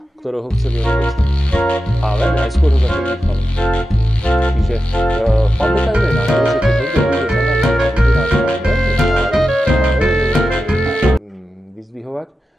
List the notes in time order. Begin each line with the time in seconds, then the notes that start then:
0.50 A#1, long guiro
0.84 C#4 F4 A#4, short guiro
1.02 short guiro
1.18 C#2, long guiro
1.52 F2 C#4 F4 A#4, short guiro
1.69 short guiro
1.86 A#1, long guiro
2.20 C#4 F4 C5, short guiro
2.37 short guiro
2.54 C#2, long guiro
2.88 F2 C#4 F4 C5, short guiro
3.05 short guiro
3.22 F1, long guiro
3.57 C4 F4 A4, short guiro
3.74 short guiro
3.90 A1, long guiro
4.24 C2 C4 F4 A4, short guiro
4.42 short guiro
4.59 F1, long guiro
4.93 C4 F4 A4, short guiro
5.10 short guiro
5.26 A1, long guiro
5.60 C2 C4 F4 A4, short guiro
5.77 short guiro
5.94 A#1 A#4, high conga, high timbale, long guiro
6.11 high conga
6.28 A#3 C#4 F4 D#5, high conga, high timbale, short guiro
6.45 high timbale, short guiro
6.62 A#1 C#5, high conga, high timbale, long guiro
6.80 C5
6.96 F2 A#3 C#4 F4 A#4, high conga, high timbale, low timbale, short guiro
7.12 high timbale, short guiro
7.29 A#1 A4, high conga, high timbale, long guiro
7.63 A#3 C#4 F4 A#4, high conga, high timbale, short guiro
7.79 C#5, high timbale, short guiro
7.97 A#1 A#4, high conga, high timbale, long guiro
8.15 high conga
8.31 F2 A#3 C#4 F4, high conga, high timbale, low timbale, short guiro
8.48 high timbale, short guiro
8.64 F1 C5, high conga, high timbale, long guiro
8.98 A3 C4 F4 F5, high conga, high timbale, short guiro
9.16 high timbale, short guiro
9.32 F1 D#5, high conga, high timbale, long guiro
9.48 C#5
9.66 C2 A3 C4 D#4 C5, high conga, high timbale, short guiro
9.84 high timbale, short guiro
10.00 F1 A4, high conga, high timbale, long guiro
10.33 A3 C4 F4 A#4, high conga, high timbale, short guiro
10.50 C5, high timbale, short guiro
10.67 F1 A4, high conga, high timbale, long guiro
10.86 high timbale
11.02 C2 A3 C4 D#4, high conga, low timbale, short guiro